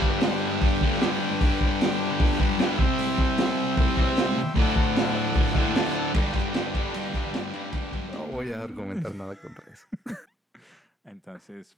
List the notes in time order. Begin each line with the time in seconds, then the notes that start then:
Already playing: G2 D3 G3 B4 D5 G5
0.02 kick
0.21 snare, open hi-hat
0.61 kick, open hi-hat
0.81 D3 G3, kick
0.86 G2
0.92 snare
1.01 G2 D3, snare, open hi-hat
1.05 G3
1.41 G2 D3, kick, open hi-hat
1.45 G3
1.61 kick
1.81 snare, open hi-hat
2.20 kick, open hi-hat
2.32 snare
2.40 G2 D3 G3, kick
2.59 G2 D3, snare, open hi-hat
2.63 G3
2.77 C3 G3 C5 E5 G5, kick
2.82 C4
2.98 open hi-hat
3.18 kick
3.38 snare, open hi-hat
3.77 C3 G3 C4, kick, open hi-hat
3.96 C3 G3 C4, kick
4.17 snare, open hi-hat
4.54 D2 A2 D5, kick, open hi-hat
4.59 D3 A4 F#5
4.76 kick
4.96 snare, open hi-hat
5.36 kick, open hi-hat
5.46 snare
5.55 D2 A2 D3 G5, kick
5.74 D2 A2 A5, snare, open hi-hat
5.78 D3
6.14 G2 D3 G3 B4 D5 G5, kick, ride
6.33 G2 D3 G3, kick, ride
6.54 G2 D3 G3, snare, ride
6.74 G2 D3 G3, kick, ride
6.94 G2 D3 G3, ride
7.14 G2 D3 G3, kick, ride
7.33 G2 D3 G3, snare, ride
7.53 G2 D3 G3, ride
7.73 G2 D3 G3, kick, ride
7.93 G2 D3 G3, kick, ride
8.13 G2 D3 G3, snare, ride
8.32 G2 D3 G3, kick, ride
8.52 G2 D3 G3, ride
8.72 G2 D3 G3, kick, ride
8.93 G2 D3 G3, snare
9.12 G2 D3 G3, floor tom